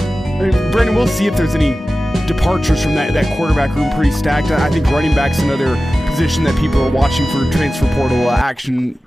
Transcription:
0.00 0.20 G1 loud
0.00 0.52 G2 medium
0.00 0.79 F#3 medium
0.00 0.54 G3 medium
0.00 1.33 B3 medium
0.00 0.24 D4 medium
0.00 0.54 D4 medium
0.00 0.51 F#4 soft
0.00 0.53 B4 medium
0.00 0.54 D5 medium
0.00 0.38 B5 medium
0.25 0.47 F#1 medium
0.25 0.57 D4 medium
0.25 closed hi-hat medium
0.52 0.74 G#1 loud
0.52 2.67 G#2 medium
0.52 2.64 F#4 medium
0.52 2.65 G#4 medium
0.52 2.65 B4 medium
0.52 1.08 D#5 loud
0.52 2.65 D#5 medium
0.52 kick loud
0.52 closed hi-hat medium
0.79 2.13 F#3 medium
0.79 kick loud
0.79 closed hi-hat medium
0.92 1.15 G#1 medium
1.06 1.60 D#4 medium
1.06 1.34 C#5 loud
1.06 snare loud
1.06 closed hi-hat loud
1.33 1.66 G#1 loud
1.33 1.87 B3 medium
1.33 1.87 D#5 loud
1.33 closed hi-hat medium
1.60 2.41 D#4 medium
1.60 kick medium
1.60 closed hi-hat medium
1.87 2.09 G#1 loud
1.87 3.49 B3 medium
1.87 2.71 D#5 loud
1.87 snare soft
1.87 closed hi-hat medium
2.14 2.37 G#1 medium
2.14 2.94 F#3 medium
2.14 snare loud
2.14 closed hi-hat medium
2.41 2.63 F#1 medium
2.41 3.22 D#4 medium
2.41 kick medium
2.41 closed hi-hat medium
2.68 2.91 G#1 loud
2.68 4.63 G#2 medium
2.68 4.54 F#4 medium
2.68 4.54 G#4 medium
2.68 4.54 B4 medium
2.68 4.55 D#5 medium
2.68 3.23 G#5 loud
2.68 kick loud
2.68 closed hi-hat medium
2.95 4.30 F#3 medium
2.95 closed hi-hat medium
3.09 3.31 G#1 medium
3.22 3.76 D#4 medium
3.22 3.73 G#5 loud
3.22 snare loud
3.22 closed hi-hat loud
3.49 3.83 G#1 medium
3.49 4.03 B3 medium
3.49 kick medium
3.49 closed hi-hat medium
3.76 4.88 D#4 medium
3.76 4.02 F#5 loud
3.76 closed hi-hat medium
4.03 4.26 G#1 loud
4.03 5.42 B3 medium
4.03 4.16 A5 medium
4.03 kick loud
4.03 snare soft
4.03 closed hi-hat medium
4.30 4.53 G#1 medium
4.30 4.63 F#3 medium
4.30 4.69 B5 medium
4.30 snare medium
4.44 snare medium
4.57 5.02 E1 loud
4.57 4.85 E3 medium
4.57 6.70 E4 medium
4.57 6.70 G#4 medium
4.57 6.71 B4 medium
4.57 6.71 D#5 medium
4.57 snare medium
4.71 snare loud
4.85 7.01 E3 medium
4.85 5.12 E3 medium
4.85 5.12 G#3 medium
4.85 5.12 B3 medium
4.85 5.10 D#4 medium
4.85 5.40 G#5 loud
4.85 kick loud
4.85 closed hi-hat medium
5.11 6.46 G#3 medium
5.11 5.38 G#3 soft
5.11 5.38 B3 medium
5.11 5.39 D#4 medium
5.11 kick loud
5.11 closed hi-hat medium
5.26 5.48 E1 medium
5.38 5.66 E3 medium
5.38 5.66 G#3 medium
5.38 5.66 B3 medium
5.38 5.53 C#4 medium
5.38 5.64 D#4 medium
5.38 5.68 B5 loud
5.38 snare loud
5.38 closed hi-hat loud
5.53 5.92 D#4 medium
5.66 5.99 E1 medium
5.66 5.92 G#3 soft
5.66 6.19 B3 medium
5.66 5.93 B3 soft
5.66 5.93 D#4 medium
5.66 5.95 A5 loud
5.66 closed hi-hat medium
5.92 6.20 E3 medium
5.92 6.20 G#3 medium
5.92 6.19 B3 medium
5.92 6.73 D#4 medium
5.92 6.18 D#4 medium
5.92 6.49 B5 loud
5.92 kick medium
5.92 closed hi-hat medium
6.19 6.43 E1 loud
6.19 6.46 G#3 medium
6.19 6.46 B3 soft
6.19 7.81 B3 medium
6.19 6.47 D#4 medium
6.19 closed hi-hat medium
6.46 6.70 E1 loud
6.46 6.74 E3 medium
6.46 6.74 G#3 medium
6.46 7.27 G#3 medium
6.46 6.73 B3 medium
6.46 6.72 D#4 medium
6.46 6.74 C#6 loud
6.46 snare loud
6.46 closed hi-hat medium
6.73 6.97 F#1 medium
6.73 7.00 G#3 soft
6.73 7.01 B3 medium
6.73 7.01 D#4 medium
6.73 7.54 D#4 medium
6.73 8.41 E4 medium
6.73 8.41 G#4 medium
6.73 8.41 B4 medium
6.73 8.41 D#5 medium
6.73 6.87 C#6 loud
6.73 kick medium
6.73 closed hi-hat medium
7.01 7.24 E1 medium
7.01 7.28 E3 medium
7.01 8.41 E3 medium
7.01 7.28 G#3 medium
7.01 7.27 B3 loud
7.01 7.26 D#4 medium
7.01 7.52 B5 loud
7.01 kick loud
7.01 closed hi-hat medium
7.28 8.41 G#3 medium
7.28 7.54 G#3 soft
7.28 7.55 B3 soft
7.28 7.55 D#4 medium
7.28 closed hi-hat medium
7.42 7.64 E1 loud
7.55 7.82 E3 medium
7.55 7.83 G#3 medium
7.55 7.82 B3 loud
7.55 8.09 D#4 medium
7.55 7.80 D#4 loud
7.55 7.81 G#5 loud
7.55 snare loud
7.55 closed hi-hat medium
7.82 8.16 E1 loud
7.82 8.08 G#3 soft
7.82 8.36 B3 medium
7.82 8.09 B3 medium
7.82 8.09 D#4 soft
7.82 8.41 G#5 loud
7.82 kick loud
7.82 closed hi-hat medium
8.09 8.36 E3 medium
8.09 8.36 G#3 medium
8.09 8.36 B3 medium
8.09 8.41 D#4 medium
8.09 8.34 D#4 medium
8.09 closed hi-hat medium
8.35 8.41 E1 loud
8.35 8.41 G#3 medium
8.35 8.41 B3 soft
8.35 8.41 B3 medium
8.35 8.41 D#4 medium
8.35 kick medium
8.35 closed hi-hat medium

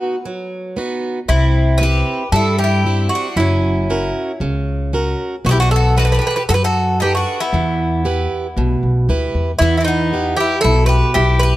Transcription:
0.00 0.15 B3 soft
0.00 0.16 D#4 soft
0.00 0.15 F#4 soft
0.00 0.22 F#4 medium
0.00 0.21 B4 medium
0.25 0.76 F#3 medium
0.77 1.18 B3 soft
0.77 1.18 D#4 soft
0.77 1.19 F#4 soft
1.28 2.01 C2 medium
1.28 1.79 C3 medium
1.28 1.77 C4 medium
1.28 1.82 E4 medium
1.78 2.22 C4 soft
1.78 2.23 E4 soft
1.78 2.27 B4 medium
1.82 2.23 G4 soft
1.82 2.30 G4 medium
2.32 3.05 G2 medium
2.32 2.84 G3 medium
2.32 2.58 E4 medium
2.32 2.58 A4 loud
2.58 3.07 G4 medium
2.64 3.10 E4 medium
2.86 3.27 C4 soft
2.86 3.27 E4 soft
2.86 3.27 G4 medium
3.09 3.37 F#4 medium
3.15 3.37 D4 medium
3.36 4.09 F#1 loud
3.36 3.87 F#3 medium
3.36 4.38 C#4 medium
3.36 4.37 E4 medium
3.90 4.31 C#4 soft
3.90 4.31 F#4 soft
3.90 4.31 A#4 medium
4.40 5.13 C#2 medium
4.40 4.91 C#3 medium
4.93 5.35 C#4 soft
4.93 5.35 F#4 soft
4.93 5.35 A#4 soft
5.45 6.17 B1 medium
5.45 5.95 B3 medium
5.45 5.50 F#4 medium
5.49 5.52 D#4 medium
5.49 5.58 E4 medium
5.49 5.57 G4 medium
5.60 5.72 D4 medium
5.60 5.71 F#4 medium
5.71 5.97 A4 medium
5.76 5.98 F#4 medium
5.97 6.05 F#4 medium
5.97 6.38 A4 soft
5.97 6.38 B4 soft
5.97 6.04 B4 medium
5.97 6.39 D#5 medium
6.05 6.13 G4 medium
6.05 6.11 B4 medium
6.12 6.20 G4 medium
6.12 6.18 B4 medium
6.19 6.27 G4 medium
6.19 6.26 B4 medium
6.27 6.36 G4 medium
6.27 6.34 B4 medium
6.36 6.42 G4 medium
6.36 6.42 B4 medium
6.49 7.22 F#2 medium
6.49 7.00 F#3 medium
6.49 6.55 F#4 medium
6.49 6.54 A4 loud
6.54 6.62 G4 medium
6.54 6.62 B4 medium
6.64 6.99 F#4 medium
6.64 6.99 A4 loud
7.00 7.12 D#4 medium
7.00 7.14 G4 medium
7.00 7.43 A4 soft
7.00 7.43 B4 soft
7.00 7.44 D#5 medium
7.15 7.39 D4 medium
7.15 7.38 F#4 medium
7.40 9.05 B3 medium
7.40 9.05 E4 medium
7.53 8.25 E2 medium
7.53 8.04 E3 medium
8.05 8.46 E4 soft
8.05 8.47 G4 soft
8.05 8.47 B4 medium
8.57 8.75 B1 medium
8.57 9.07 B2 medium
8.83 9.06 B1 medium
9.09 9.32 D2 medium
9.09 9.51 E4 soft
9.09 9.50 G4 soft
9.09 9.51 B4 medium
9.35 9.58 E2 medium
9.59 10.33 E2 medium
9.59 10.11 E3 medium
9.59 9.79 B3 medium
9.59 9.76 E4 medium
9.77 9.87 C4 medium
9.77 9.84 E4 medium
9.84 10.35 B3 medium
9.84 10.34 D#4 medium
10.13 10.54 E4 soft
10.13 10.55 G4 soft
10.13 10.54 B4 medium
10.37 10.63 E4 medium
10.37 10.60 G4 medium
10.61 11.00 B1 medium
10.61 11.14 B2 medium
10.61 10.88 E4 medium
10.61 10.86 A4 loud
10.86 11.14 G4 medium
10.86 11.12 B4 medium
11.14 11.52 B1 medium
11.14 11.40 E4 medium
11.14 11.57 E4 medium
11.14 11.39 G4 loud
11.14 11.57 G4 soft
11.14 11.57 B4 soft
11.39 11.57 G4 medium
11.39 11.57 B4 medium

